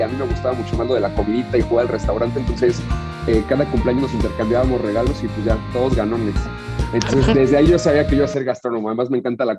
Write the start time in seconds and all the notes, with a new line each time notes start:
Already playing: G3 D#4 G4 C5
0.00 D#4 G4
0.08 G1 G#4 C5, open hi-hat
0.29 G1 A#3 D#4 F4 G4 C5, kick, closed hi-hat
0.51 G1 D#4, open hi-hat
0.62 D#4 G4 C5
0.73 G1 D#4 C5, kick, snare, closed hi-hat
0.95 G#1 G#2 D#3 G#3 C4 D#4, open hi-hat
1.16 G#2 D#3 G#3 C4 D#4 F4, kick, closed hi-hat
1.38 G#3, open hi-hat
1.50 G#1 G#2 D#3 G#3 C4 D#4
1.60 G#1 C4 D#4, kick, snare, closed hi-hat
1.72 G#3 C4 D#4
1.82 G#1 D4 D#4, open hi-hat
2.03 A#1 A#2 D3 F3 A#3 D4, kick, closed hi-hat
2.25 A#1 F3, open hi-hat
2.36 F3 A#3 D4
2.47 A#1 C4, kick, snare
2.58 D4, snare
2.68 A#1 A#2 D3 F3 A#3 D4, snare
2.78 snare
2.89 D#2 D#3 G3 A#3 D4 F4 D6, kick, crash, tambourine
3.00 G3 A#3 D4
3.11 A#3, open hi-hat, tambourine
3.22 D#2
3.33 D#2 G3 G4, kick, snare, hi-hat pedal, ride, tambourine
3.55 D2 D#3 G3 A#3 D4, open hi-hat
3.77 D#2 G3 A#4, kick, hi-hat pedal, ride, tambourine
3.98 D#2 D#3 G3 A#3 D4, open hi-hat, tambourine
4.20 D#2 D#3 G3 A#3 D4 C5, kick, snare, hi-hat pedal, ride, tambourine
4.41 G#1 G#2 D#3 G3 C4 D#4 C6, open hi-hat, tambourine
4.63 G#2 D#3 G3 C4 D#4 C5, kick, hi-hat pedal, ride, tambourine
4.74 G3 C4 D#4
4.85 C4, open hi-hat, tambourine
4.96 G#1
5.06 G#1 G3 G#5, kick, snare, hi-hat pedal, ride, tambourine
5.28 G#1 D#3 G3 C4 D#4, open hi-hat
5.49 G#1 G3 C6, kick, hi-hat pedal, ride, tambourine
5.70 G#1 D#3 G3 C4 D#4, open hi-hat, tambourine
5.92 G#1 D#3 G3 C4 D#4 D#6, kick, snare, hi-hat pedal, ride, tambourine
6.14 G#1 D#3 G3 C4 D#4, open hi-hat, tambourine
6.35 A#1 A#2 F3 G#3 D4 G#4 F6, kick, hi-hat pedal, ride, tambourine
6.46 F3 G#3 D4
6.57 G#3, open hi-hat, tambourine
6.68 A#1
6.79 A#1 F3 A#4, kick, snare, hi-hat pedal, ride, tambourine
7.00 G#1 A#2 F3 G#3 D4, open hi-hat, tambourine
7.22 A#1 F3 D5, kick, hi-hat pedal, ride
7.43 A#1 A#2 F3 G#3 D4, open hi-hat, tambourine
7.65 A#1 A#2 F3 G#3 D4 D#5, kick, snare, hi-hat pedal, ride, tambourine
7.85 F1 F2 C3 D#3 G#3 D#4 D#6, open hi-hat, tambourine
8.08 F2 C3 D#3 G#3 D#4 D#5, kick, hi-hat pedal, ride, tambourine
8.18 D#3 G#3 D#4
8.30 G#3, open hi-hat